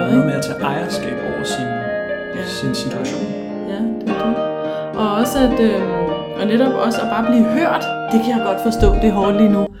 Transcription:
Already playing: steel-string acoustic guitar D#3 C4 D#4, clarinet A#4
0.02 steel-string acoustic guitar G2, clean electric guitar D#5
0.32 steel-string acoustic guitar G#2
0.59 steel-string acoustic guitar A#2 F3 G#3 D4 G#4, clarinet G#4
0.89 steel-string acoustic guitar G#3, clean electric guitar D5
1.17 steel-string acoustic guitar F3 D4
1.48 steel-string acoustic guitar G#3, clean electric guitar F5
1.76 steel-string acoustic guitar F2
1.81 clean electric guitar D#5
2.09 clean electric guitar D5
2.33 steel-string acoustic guitar A#2
2.63 steel-string acoustic guitar G#3
2.90 steel-string acoustic guitar F3 C4
3.04 steel-string acoustic guitar D4
3.20 steel-string acoustic guitar G#3
3.48 steel-string acoustic guitar F2
4.07 steel-string acoustic guitar D#2 D#3 A#3 D#4 G4, clean electric guitar D#5
4.36 steel-string acoustic guitar D#4
4.64 steel-string acoustic guitar D#3
4.93 steel-string acoustic guitar G4
5.21 steel-string acoustic guitar A#2, clean electric guitar D5
5.50 steel-string acoustic guitar D#4, clean electric guitar C5
5.77 steel-string acoustic guitar D#2 A#3, clean electric guitar A#4
6.07 steel-string acoustic guitar D#4, clean electric guitar D5
6.36 steel-string acoustic guitar D#3
6.66 steel-string acoustic guitar G4
6.93 steel-string acoustic guitar A#2, clean electric guitar F5
7.23 steel-string acoustic guitar D#4, clean electric guitar D#5
7.51 steel-string acoustic guitar D#2 A#3
7.80 steel-string acoustic guitar D#4, clean electric guitar F5
8.08 steel-string acoustic guitar D#3, clean electric guitar G5
8.36 steel-string acoustic guitar G4, clean electric guitar F5
8.65 steel-string acoustic guitar A#2
8.93 steel-string acoustic guitar D#4
9.21 steel-string acoustic guitar D#2 A#3, clean electric guitar D#5
9.50 steel-string acoustic guitar D#4

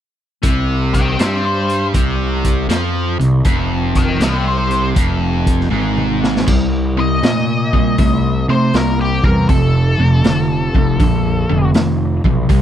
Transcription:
0.43 picked electric bass C2, overdriven electric guitar C3, kick, closed hi-hat
0.94 lead electric guitar A#4 G5, kick, closed hi-hat
1.19 picked electric bass G2, overdriven electric guitar G3, lead electric guitar G4 E5, snare, closed hi-hat
1.45 lead electric guitar C5
1.69 closed hi-hat
1.94 picked electric bass C2, overdriven electric guitar C3, kick, closed hi-hat
2.44 kick, closed hi-hat
2.68 picked electric bass F2, overdriven electric guitar F3, snare, closed hi-hat
3.20 picked electric bass C2, overdriven electric guitar C3, closed hi-hat
3.44 picked electric bass F1, overdriven electric guitar F2, kick, closed hi-hat
3.95 lead electric guitar D#5 G5, kick, closed hi-hat
4.19 picked electric bass C2, overdriven electric guitar C3, lead electric guitar G4 D#5, snare, closed hi-hat
4.48 lead electric guitar C5
4.71 closed hi-hat
4.95 picked electric bass F1, overdriven electric guitar F2, kick, closed hi-hat
5.47 kick, closed hi-hat
5.60 snare
5.71 picked electric bass G#1, overdriven electric guitar G#2, high tom
5.97 mid tom
6.24 snare
6.36 snare
6.47 picked electric bass C2, overdriven electric guitar C3 G3, kick, crash
6.97 overdriven electric guitar C3 G3, lead electric guitar D#5
7.23 picked electric bass A#2, overdriven electric guitar C3 A3, snare, open hi-hat
7.73 overdriven electric guitar C3 G3, kick
7.98 picked electric bass C2, overdriven electric guitar C3 A3, kick, open hi-hat
8.48 picked electric bass C3, overdriven electric guitar C3 A3, lead electric guitar C5
8.73 picked electric bass C2, overdriven electric guitar C3 A#3, lead electric guitar A#4, snare, open hi-hat
9.01 lead electric guitar G4
9.23 picked electric bass E2, overdriven electric guitar C3 G3, lead electric guitar A#4, kick
9.49 picked electric bass F1, overdriven electric guitar F2 C3, lead electric guitar A4, kick, open hi-hat
9.98 picked electric bass F1, overdriven electric guitar F2 C3
10.24 picked electric bass F1, overdriven electric guitar F2 D3, snare, open hi-hat
10.74 picked electric bass F1, overdriven electric guitar F2 C3, kick
11.00 picked electric bass A#1, overdriven electric guitar F2 D3, kick, open hi-hat
11.49 picked electric bass F1, overdriven electric guitar F2 D3
11.74 picked electric bass F1, overdriven electric guitar F2 D#3, snare, open hi-hat
12.24 picked electric bass B1, overdriven electric guitar F2 C3, kick
12.49 picked electric bass C2, overdriven electric guitar C3 G3, kick, open hi-hat

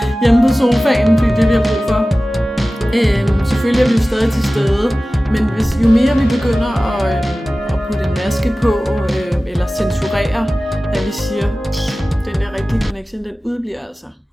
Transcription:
Already playing: woodwind section G#3, soft synth lead G#5
0.02 fm bass C2, closed hi-hat, cowbell
0.25 fm bass C#2, woodwind section C#3 D#4, soft synth lead F5, kick, closed hi-hat
0.48 fm bass C#2, closed hi-hat
0.72 fm bass C#2, soft synth lead D#5, snare, closed hi-hat
0.95 fm bass C#2, closed hi-hat
1.06 mid tom
1.18 fm bass C#2, soft synth lead D#5, kick, closed hi-hat
1.30 mid tom
1.42 fm bass C#2, soft synth lead D#5, kick, closed hi-hat
1.53 fm bass C#2
1.65 fm bass C#2, snare, closed hi-hat
1.88 fm bass G#1, closed hi-hat, cowbell
2.11 fm bass A#1, woodwind section A#2 C#4, soft synth lead C#5, kick, closed hi-hat
2.34 fm bass A#1, closed hi-hat
2.58 fm bass A#1, snare, closed hi-hat
2.81 fm bass A#1, closed hi-hat, cowbell
3.04 fm bass C#2, woodwind section F3 C4 C#4, kick, closed hi-hat
3.16 mid tom
3.28 fm bass C#2, kick, closed hi-hat, mid tom, cowbell
3.39 fm bass C#2
3.51 fm bass C#2, snare, closed hi-hat
3.74 fm bass C2, snare, closed hi-hat
3.86 snare
3.97 fm bass C#2, woodwind section F3 C4 C#4, kick, closed hi-hat, crash
4.20 fm bass C#2, closed hi-hat
4.32 fm bass C#2
4.44 fm bass C#2, snare, closed hi-hat
4.55 fm bass C#3
4.67 fm bass C#2, kick, closed hi-hat
4.90 fm bass C#2, closed hi-hat
5.14 fm bass C#2, kick, closed hi-hat
5.25 fm bass C#2
5.37 fm bass C#2, closed hi-hat, high tom
5.48 mid tom
5.60 fm bass C#2, closed hi-hat, mid tom
5.72 floor tom
5.83 fm bass C#2, woodwind section C#3 G#3 F4, soft synth lead C#5, kick, closed hi-hat, downlifter
6.06 fm bass C#2, closed hi-hat
6.18 fm bass C#2, mid tom
6.30 snare, closed hi-hat
6.41 fm bass C#2
6.53 fm bass C#2, soft synth lead D#5, kick, closed hi-hat
6.76 fm bass C#2, soft synth lead F5, kick, closed hi-hat
7.00 fm bass C#2, closed hi-hat
7.11 fm bass C#2
7.23 fm bass C#2, soft synth lead F5, snare, closed hi-hat
7.46 fm bass C#2, soft synth lead D#5, closed hi-hat
7.69 fm bass C#2, kick, closed hi-hat
7.92 fm bass C#2, closed hi-hat
8.04 fm bass C#2, mid tom
8.16 soft synth lead C#5, snare, closed hi-hat
8.27 fm bass C#2
8.39 fm bass C#2, kick, closed hi-hat
8.62 fm bass C#2, soft synth lead C#5, kick, closed hi-hat
8.86 fm bass C#2, soft synth lead C#5, closed hi-hat
8.97 fm bass C#2
9.09 fm bass C#2, snare, closed hi-hat
9.32 fm bass C#2, kick, closed hi-hat
9.55 fm bass G#1, woodwind section D#3 C4 G#4, soft synth lead D#5, kick, closed hi-hat
9.78 fm bass G#1, closed hi-hat
9.90 fm bass G#1, mid tom
10.02 snare, closed hi-hat
10.14 fm bass G#1
10.25 fm bass G#1, kick, closed hi-hat
10.48 fm bass G#1, soft synth lead D#5, kick, closed hi-hat
10.72 fm bass G#1, closed hi-hat
10.84 fm bass G#1
10.95 fm bass G#1, soft synth lead A#4, snare, closed hi-hat
11.18 fm bass G#1, soft synth lead C5, closed hi-hat
11.41 fm bass G#1, kick, closed hi-hat
11.65 fm bass G#1, closed hi-hat
11.77 fm bass G#1
11.88 snare, closed hi-hat
11.99 fm bass G#1, mid tom
12.11 fm bass G#1, kick, closed hi-hat
12.34 fm bass G#1, kick, closed hi-hat
12.58 fm bass G#1, closed hi-hat
12.69 fm bass G#1, mid tom
12.81 fm bass G#1, snare, closed hi-hat

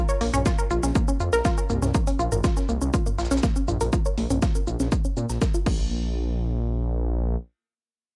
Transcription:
0.09 synth pluck C#5, shaker
0.21 detuned saw bass A#1, synth pluck A#3, open hi-hat
0.34 detuned saw bass A#1, synth pluck C#4, closed hi-hat, mid tom, shaker
0.46 synth pluck F4, kick, snare, shaker
0.59 synth pluck A#4, shaker
0.71 detuned saw bass A#1, synth pluck F4, shaker
0.83 detuned saw bass A#1, synth pluck C#4, snare, shaker
0.95 synth pluck A#3, kick, shaker
1.08 synth pluck C#4, shaker
1.20 detuned saw bass F2, synth pluck F4, shaker
1.33 detuned saw bass A#1, synth pluck A#4, snare, shaker
1.45 synth pluck F4, kick, snare, shaker
1.58 synth pluck C#4, shaker
1.70 detuned saw bass C2, synth pluck A#3, mid tom, shaker
1.82 detuned saw bass C2, synth pluck C#4, snare, mid tom, shaker
1.95 synth pluck A#3, kick, shaker
2.07 synth pluck C#4, closed hi-hat, shaker
2.19 detuned saw bass A#1, synth pluck F4, shaker
2.32 detuned saw bass G#1, synth pluck A#4, mid tom, shaker
2.44 synth pluck F4, kick, snare, shaker
2.57 synth pluck C#4, snare, shaker
2.69 detuned saw bass C2, synth pluck A#3, shaker
2.82 detuned saw bass C2, synth pluck C#4, shaker
2.94 synth pluck F4, kick, shaker
3.06 synth pluck A#3, mid tom, shaker
3.18 detuned saw bass A#1, synth pluck F4, snare, shaker
3.25 snare, shaker
3.31 detuned saw bass A#1, synth pluck C#4, snare, shaker
3.37 snare, shaker
3.43 synth pluck A#3, kick, snare, shaker
3.56 synth pluck C#4, shaker
3.68 detuned saw bass A#1, synth pluck F4, mid tom, shaker
3.81 detuned saw bass A#1, synth pluck A#4, closed hi-hat, shaker
3.93 synth pluck F4, kick, shaker
4.05 synth pluck C#5, shaker
4.18 detuned saw bass A#1, synth pluck A#3, open hi-hat
4.30 detuned saw bass A#1, synth pluck C#4, closed hi-hat, mid tom, shaker
4.42 synth pluck F4, kick, snare, shaker
4.55 synth pluck A#4, shaker
4.67 detuned saw bass A#1, synth pluck F4, shaker
4.80 detuned saw bass A#1, synth pluck C#4, snare, shaker
4.92 synth pluck A#3, kick, shaker
5.05 synth pluck C#4, shaker
5.17 detuned saw bass A#2, synth pluck C#4, shaker
5.29 detuned saw bass A#1, synth pluck A#5, snare, shaker
5.42 synth pluck A#4, kick, snare, shaker
5.54 synth pluck F4, shaker
5.66 detuned saw bass A#1, synth pluck A#3, kick, crash

